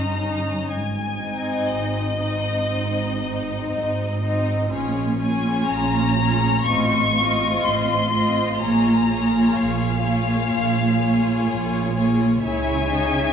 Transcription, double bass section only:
0, 0, Header, 1, 2, 480
1, 0, Start_track
1, 0, Tempo, 1010101
1, 330, Time_signature, 4, 2, 24, 8
1, 1767, Tempo, 988468
1, 2727, Tempo, 972447
1, 4167, Tempo, 955414
1, 6534, End_track
2, 0, Start_track
2, 0, Title_t, "Double bass section"
2, 0, Program_c, 0, 48
2, 0, Note_on_c, 0, 31, 48
2, 272, Note_off_c, 0, 31, 0
2, 332, Note_on_c, 0, 32, 41
2, 747, Note_off_c, 0, 32, 0
2, 803, Note_on_c, 0, 32, 48
2, 1230, Note_off_c, 0, 32, 0
2, 1289, Note_on_c, 0, 32, 42
2, 1713, Note_off_c, 0, 32, 0
2, 1769, Note_on_c, 0, 32, 50
2, 2193, Note_off_c, 0, 32, 0
2, 2247, Note_on_c, 0, 34, 54
2, 2671, Note_off_c, 0, 34, 0
2, 2726, Note_on_c, 0, 34, 59
2, 3148, Note_off_c, 0, 34, 0
2, 3202, Note_on_c, 0, 33, 55
2, 3630, Note_off_c, 0, 33, 0
2, 3686, Note_on_c, 0, 33, 55
2, 4110, Note_off_c, 0, 33, 0
2, 4164, Note_on_c, 0, 34, 58
2, 4590, Note_off_c, 0, 34, 0
2, 4648, Note_on_c, 0, 34, 54
2, 5069, Note_off_c, 0, 34, 0
2, 5125, Note_on_c, 0, 34, 54
2, 5558, Note_off_c, 0, 34, 0
2, 5614, Note_on_c, 0, 34, 60
2, 6032, Note_off_c, 0, 34, 0
2, 6088, Note_on_c, 0, 37, 53
2, 6534, Note_off_c, 0, 37, 0
2, 6534, End_track
0, 0, End_of_file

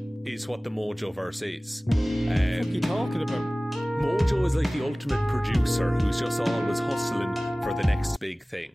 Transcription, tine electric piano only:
0, 0, Header, 1, 2, 480
1, 0, Start_track
1, 0, Tempo, 909091
1, 1008, Time_signature, 4, 2, 24, 8
1, 4310, End_track
2, 0, Start_track
2, 0, Title_t, "Tine electric piano"
2, 0, Program_c, 0, 4
2, 0, Control_c, 0, 64, 127
2, 0, Note_on_c, 0, 45, 77
2, 0, Note_on_c, 0, 57, 64
2, 0, Note_on_c, 0, 60, 64
2, 0, Note_on_c, 0, 62, 63
2, 0, Note_on_c, 0, 67, 61
2, 0, Note_on_c, 0, 71, 75
2, 971, Note_off_c, 0, 45, 0
2, 977, Note_off_c, 0, 57, 0
2, 981, Note_off_c, 0, 60, 0
2, 985, Note_on_c, 0, 46, 75
2, 988, Note_off_c, 0, 62, 0
2, 994, Note_off_c, 0, 67, 0
2, 997, Note_on_c, 0, 58, 80
2, 999, Note_off_c, 0, 71, 0
2, 1007, Note_on_c, 0, 61, 69
2, 1016, Control_c, 0, 64, 0
2, 1018, Note_on_c, 0, 63, 84
2, 1031, Note_on_c, 0, 68, 70
2, 1041, Note_on_c, 0, 72, 88
2, 1100, Control_c, 0, 64, 127
2, 2896, Note_off_c, 0, 46, 0
2, 2902, Note_off_c, 0, 58, 0
2, 2907, Note_off_c, 0, 61, 0
2, 2908, Note_on_c, 0, 46, 68
2, 2912, Note_off_c, 0, 63, 0
2, 2919, Note_off_c, 0, 68, 0
2, 2923, Note_on_c, 0, 58, 62
2, 2924, Note_off_c, 0, 72, 0
2, 2931, Note_on_c, 0, 61, 69
2, 2943, Note_on_c, 0, 63, 59
2, 2955, Note_on_c, 0, 68, 63
2, 2966, Note_on_c, 0, 69, 54
2, 2986, Note_off_c, 0, 69, 0
2, 3000, Note_on_c, 0, 70, 80
2, 3655, Note_on_c, 0, 82, 73
2, 3875, Note_off_c, 0, 82, 0
2, 3890, Note_on_c, 0, 77, 81
2, 4015, Note_off_c, 0, 77, 0
2, 4029, Note_on_c, 0, 80, 73
2, 4124, Note_off_c, 0, 80, 0
2, 4137, Note_on_c, 0, 79, 70
2, 4310, Note_off_c, 0, 46, 0
2, 4310, Note_off_c, 0, 58, 0
2, 4310, Note_off_c, 0, 61, 0
2, 4310, Note_off_c, 0, 63, 0
2, 4310, Note_off_c, 0, 68, 0
2, 4310, Note_off_c, 0, 70, 0
2, 4310, Note_off_c, 0, 79, 0
2, 4310, End_track
0, 0, End_of_file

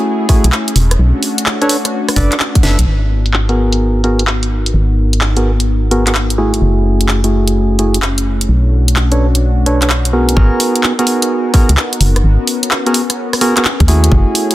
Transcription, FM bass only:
0, 0, Header, 1, 2, 480
1, 0, Start_track
1, 0, Tempo, 468750
1, 1016, Time_signature, 4, 2, 24, 8
1, 14889, End_track
2, 0, Start_track
2, 0, Title_t, "FM bass"
2, 0, Program_c, 0, 39
2, 456, Note_on_c, 0, 35, 93
2, 525, Note_off_c, 0, 35, 0
2, 776, Note_on_c, 0, 28, 96
2, 994, Note_off_c, 0, 28, 0
2, 1017, Note_on_c, 0, 35, 99
2, 1154, Note_off_c, 0, 35, 0
2, 2216, Note_on_c, 0, 30, 94
2, 2353, Note_off_c, 0, 30, 0
2, 2696, Note_on_c, 0, 30, 93
2, 2834, Note_off_c, 0, 30, 0
2, 2856, Note_on_c, 0, 35, 100
2, 2925, Note_off_c, 0, 35, 0
2, 2935, Note_on_c, 0, 32, 88
2, 4839, Note_off_c, 0, 32, 0
2, 4854, Note_on_c, 0, 32, 85
2, 6759, Note_off_c, 0, 32, 0
2, 6775, Note_on_c, 0, 30, 88
2, 8679, Note_off_c, 0, 30, 0
2, 8694, Note_on_c, 0, 35, 88
2, 10598, Note_off_c, 0, 35, 0
2, 10616, Note_on_c, 0, 32, 101
2, 10753, Note_off_c, 0, 32, 0
2, 11974, Note_on_c, 0, 37, 91
2, 12044, Note_off_c, 0, 37, 0
2, 12294, Note_on_c, 0, 30, 98
2, 12513, Note_off_c, 0, 30, 0
2, 12533, Note_on_c, 0, 32, 102
2, 12672, Note_off_c, 0, 32, 0
2, 14134, Note_on_c, 0, 39, 94
2, 14205, Note_off_c, 0, 39, 0
2, 14214, Note_on_c, 0, 39, 93
2, 14433, Note_off_c, 0, 39, 0
2, 14454, Note_on_c, 0, 30, 102
2, 14592, Note_off_c, 0, 30, 0
2, 14889, End_track
0, 0, End_of_file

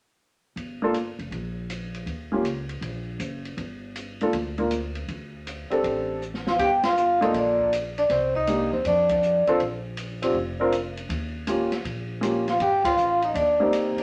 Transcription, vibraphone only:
0, 0, Header, 1, 2, 480
1, 0, Start_track
1, 0, Key_signature, -2, "minor"
1, 0, Tempo, 376176
1, 711, Time_signature, 4, 2, 24, 8
1, 17900, End_track
2, 0, Start_track
2, 0, Title_t, "Vibraphone"
2, 0, Program_c, 0, 11
2, 8297, Note_on_c, 0, 77, 71
2, 8359, Note_off_c, 0, 77, 0
2, 8453, Note_on_c, 0, 79, 83
2, 8585, Note_off_c, 0, 79, 0
2, 8769, Note_on_c, 0, 77, 83
2, 9239, Note_on_c, 0, 75, 62
2, 9240, Note_off_c, 0, 77, 0
2, 9388, Note_off_c, 0, 75, 0
2, 9412, Note_on_c, 0, 74, 74
2, 9837, Note_off_c, 0, 74, 0
2, 10188, Note_on_c, 0, 74, 73
2, 10255, Note_off_c, 0, 74, 0
2, 10344, Note_on_c, 0, 72, 71
2, 10658, Note_on_c, 0, 75, 73
2, 10660, Note_off_c, 0, 72, 0
2, 11142, Note_off_c, 0, 75, 0
2, 11144, Note_on_c, 0, 72, 62
2, 11298, Note_on_c, 0, 74, 70
2, 11299, Note_off_c, 0, 72, 0
2, 11602, Note_off_c, 0, 74, 0
2, 11617, Note_on_c, 0, 74, 62
2, 12054, Note_off_c, 0, 74, 0
2, 15934, Note_on_c, 0, 77, 62
2, 16073, Note_off_c, 0, 77, 0
2, 16101, Note_on_c, 0, 79, 72
2, 16411, Note_off_c, 0, 79, 0
2, 16423, Note_on_c, 0, 77, 69
2, 16898, Note_off_c, 0, 77, 0
2, 16902, Note_on_c, 0, 75, 64
2, 17051, Note_off_c, 0, 75, 0
2, 17078, Note_on_c, 0, 74, 67
2, 17501, Note_off_c, 0, 74, 0
2, 17900, End_track
0, 0, End_of_file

